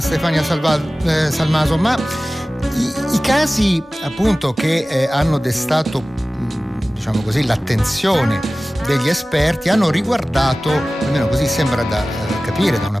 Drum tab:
HH |x-x-x-x-x-x-x-x-|x-x-x-x-x-x-x-x-|x-x-x-x-x-x-x-x-|x-x-x-x-x-x-x-x-|
SD |----o----o--o---|---oo----o--o---|----o-------o---|----o-------o---|
BD |o-----o---o-----|o-----o---o-----|o-----o---o-----|o-----o---o-----|

HH |x-x-x-x-x-x-x-x-|
SD |---oo-------o---|
BD |o-----o---o-----|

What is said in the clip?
Stefania Salval- eh, Salmaso, ma i, i, casi appunto che eh, hanno destato diciamo così, l'attenzione degli esperti hanno riguardato, almeno così sembra da eh, capire da una